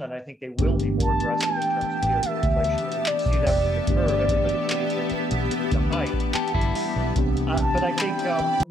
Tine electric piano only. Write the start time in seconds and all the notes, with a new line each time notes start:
0.58 E3 A3 B3 D4 G4
3.87 E3 A3 B3 D4 G4
6.35 A5
6.76 E5
7.15 E3 B3 C4 D4 G4